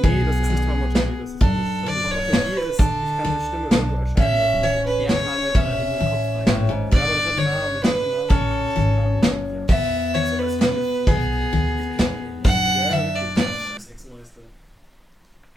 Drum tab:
HH |x-x-x-|x-x-x-|x-x-x-|x-x-x-|
SD |----o-|----o-|----o-|----o-|
BD |o-----|o-----|o-----|o-----|

HH |x-x-x-|x-x-x-|x-x-x-|x-x-x-|
SD |----o-|----o-|----o-|----o-|
BD |o-----|o-----|o-----|o-----|

HH |x-x-x-|x-x-x-|
SD |----o-|----o-|
BD |o-----|o-----|